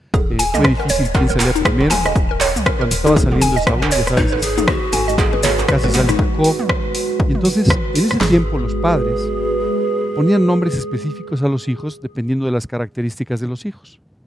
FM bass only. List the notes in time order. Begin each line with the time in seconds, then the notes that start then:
0.14 D#1
0.54 C#2
0.90 D#1
1.30 D#1
1.80 D#1
2.16 D#1
2.56 C#2
2.91 D#1
3.32 D#1
3.82 D#1
4.17 G#1
4.57 F#1
4.93 G#1
5.33 G#1
5.84 G#1
8.21 G#1